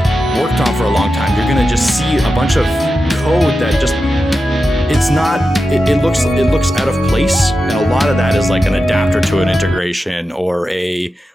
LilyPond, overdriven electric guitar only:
\new Staff \with { instrumentName = "Overdriven electric guitar" } { \time 4/4 \key fis \dorian \tempo 4 = 98 <b, fis a cis' fis'>4. <fis a cis' fis'>8 <fis a cis' fis'>4 <fis a cis' fis'>4 | <cis e b gis'>4. <b dis' gis'>8 <e b dis' gis'>4 <e b dis' gis'>4 | r1 | r1 | }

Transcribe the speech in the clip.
worked on for a long time, you're to just see a bunch of code that just it's not it, it, looks it looks out of place and a lot of that is like an adapter to an integration or a